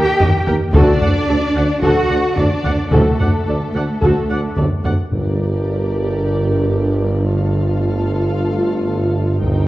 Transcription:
0.00 0.47 G4 medium
0.00 0.47 G5 medium
0.20 0.31 D#2 medium
0.20 0.29 D#2 medium
0.20 0.28 G4 medium
0.20 0.28 D#5 soft
0.20 taiko low medium
0.47 0.58 D#2 soft
0.47 0.56 D#2 medium
0.47 0.55 A#4 medium
0.47 0.55 G5 medium
0.47 taiko low soft
0.73 0.82 D2 medium
0.73 0.86 D2 medium
0.73 1.51 D3 medium
0.73 1.79 D4 medium
0.73 0.99 F#4 medium
0.73 0.94 F#4 medium
0.73 0.99 A4 medium
0.73 0.94 A4 medium
0.73 1.78 D5 medium
0.73 taiko medium
1.02 1.10 D2 medium
1.02 1.13 D2 soft
1.02 1.10 D5 soft
1.02 1.10 F#5 soft
1.02 taiko low soft
1.28 1.39 D2 medium
1.28 1.37 D2 soft
1.28 1.36 A4 soft
1.28 1.36 D5 soft
1.55 1.66 D2 soft
1.55 1.64 D2 soft
1.55 1.63 D5 medium
1.55 1.64 F#5 soft
1.82 1.93 D2 medium
1.82 1.91 D2 medium
1.82 2.37 F#4 medium
1.82 2.08 F#4 medium
1.82 2.02 F#4 medium
1.82 2.08 A4 medium
1.82 2.02 A4 medium
1.82 2.36 F#5 medium
1.82 2.37 F#5 medium
1.82 taiko medium
2.09 2.17 D2 soft
2.09 2.21 D2 soft
2.09 2.17 D5 soft
2.09 2.18 F#5 soft
2.35 2.45 D2 soft
2.35 2.48 D2 soft
2.35 2.92 D4 medium
2.35 2.44 A4 soft
2.35 2.90 D5 medium
2.35 2.92 D5 medium
2.35 2.45 D5 soft
2.35 taiko low medium
2.64 2.76 D2 soft
2.64 2.73 D2 soft
2.64 2.72 D5 soft
2.64 2.72 F#5 soft
2.64 taiko low soft
2.90 3.03 D2 medium
2.90 3.00 D2 medium
2.90 4.54 A3 medium
2.90 3.18 F#4 medium
2.90 3.12 F#4 soft
2.90 4.56 A4 medium
2.90 4.54 A4 medium
2.90 3.18 A4 medium
2.90 3.12 A4 soft
2.90 taiko medium
3.20 3.31 D2 soft
3.20 3.28 D2 soft
3.20 3.28 D5 soft
3.20 3.28 F#5 soft
3.20 taiko low soft
3.47 3.58 D2 soft
3.47 3.56 D2 soft
3.47 3.56 A4 soft
3.47 3.56 D5 soft
3.74 3.85 D2 soft
3.74 3.83 D2 soft
3.74 3.83 D5 soft
3.74 3.83 F#5 soft
4.01 4.13 D2 medium
4.01 4.11 D2 soft
4.01 4.21 F#4 soft
4.01 4.28 F#4 medium
4.01 4.21 A4 soft
4.01 4.28 A4 medium
4.01 taiko medium
4.30 4.41 D2 soft
4.30 4.38 D2 soft
4.30 4.38 D5 soft
4.30 4.38 F#5 soft
4.57 4.68 D2 soft
4.57 4.65 D2 soft
4.57 4.65 A4 soft
4.57 4.65 D5 soft
4.57 taiko low medium
4.84 4.95 D2 soft
4.84 4.93 D2 soft
4.84 4.93 D5 soft
4.84 4.92 F#5 soft
4.84 taiko low soft
5.11 9.38 G1 soft
5.11 9.39 G1 soft
5.11 5.89 G2 soft
5.11 9.38 G2 soft
5.11 7.23 D4 soft
5.11 7.24 G4 soft
5.11 7.23 A#4 soft
5.11 7.24 D5 soft
5.11 taiko soft
7.26 9.38 A3 soft
7.26 9.38 F4 soft
7.26 9.38 A4 soft
7.26 9.38 F5 soft
9.41 9.67 G1 medium
9.41 9.67 G2 medium
9.41 9.67 A#3 medium
9.41 9.67 D#4 medium
9.41 9.67 A#4 medium
9.41 9.67 G5 medium
9.41 taiko medium

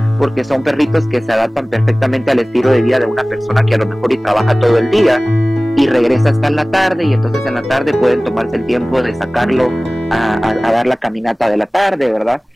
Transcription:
0.00 0.85 A2 medium
0.00 0.82 A3 soft
0.00 3.18 C#4 soft
0.56 2.04 E4 soft
0.86 1.74 A2 medium
1.74 2.61 A2 medium
2.05 2.33 E4 soft
2.33 3.80 E4 medium
2.62 3.49 A2 medium
2.62 4.39 G#4 medium
3.50 4.37 A2 medium
3.81 4.09 E4 soft
4.09 4.69 E4 medium
4.38 5.25 A2 medium
4.38 5.28 F#4 medium
4.69 4.97 E4 loud
4.98 6.75 E4 loud
5.26 6.12 A2 medium
5.56 5.85 C#4 soft
5.86 6.72 C#4 medium
6.14 7.02 A2 medium
6.74 7.88 C#4 soft
7.03 7.92 A2 medium
7.34 7.63 C#5 loud
7.64 7.93 B4 medium
7.92 8.79 E2 medium
7.92 9.39 G#3 soft
7.92 8.51 E4 medium
7.92 8.22 G#4 medium
8.22 10.13 F#4 medium
8.52 9.09 E4 soft
8.80 9.68 E2 medium
9.10 9.55 E4 soft
9.40 10.27 G#3 medium
9.56 9.84 E4 medium
9.69 10.58 E2 medium
9.85 10.43 E4 medium
10.14 10.73 F#4 medium
10.28 10.73 G#3 soft
10.44 10.73 E4 medium
10.59 10.73 E2 medium

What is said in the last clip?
porque son perritos que se adaptan perfectamente al estilo de vida de una persona que a lo mejor y trabaja todo el día y regresa hasta en la tarde y entonces en la tarde pueden tomarse el tiempo de sacarlo a, a dar la caminata de la tarde, ¿verdad?